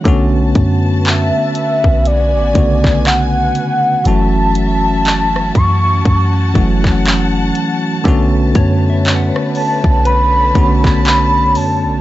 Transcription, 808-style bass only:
X:1
M:4/4
L:1/16
Q:"Swing 16ths" 1/4=60
K:Bdor
V:1 name="808-style bass" clef=bass
B,,,2 F,,3 z2 B,,,2 A,,, B,,,4 z2 | F,,,6 F,,2 F,,2 F,,,4 z2 | B,,,2 F,,3 z2 B,,,3 B,,,4 F,, B,,, |]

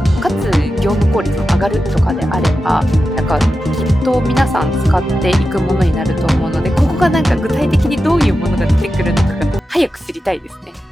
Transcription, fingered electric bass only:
X:1
M:4/4
L:1/16
Q:1/4=125
K:Gm
V:1 name="Fingered electric bass" clef=bass
G,,, z G,, G,,, G,,, z G,,, z D,, z G,,, G,,, G,,, z G,,, G,,, | A,,, z E,, E,, A,,, z A,,, A,,, G,,, z G,,, G,,, E,, z E,, E,, | C,, z G,,, C,, C,, z C,, C,, G,,, z C,, C,, C,, z C,, C,, | F,,, z C,, C,, F,,, z F,,, F,,, E,, z E,, E,, E,, z E,, E,, |
G,,, z G,, G,,, G,,, z G,,, G,,, D,, z G,,, G,,, G,,, z G,,, G,,, |]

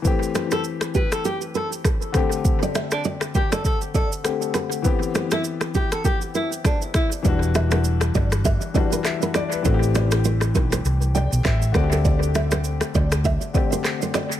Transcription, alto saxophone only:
X:1
M:4/4
L:1/16
Q:"Swing 16ths" 1/4=100
K:Em
V:1 name="Alto saxophone"
z3 A z2 B A G z A z4 z | z3 D z2 G A A z A z4 z | z3 E z2 G A G z E z D z E z | z16 |
z16 | z16 |]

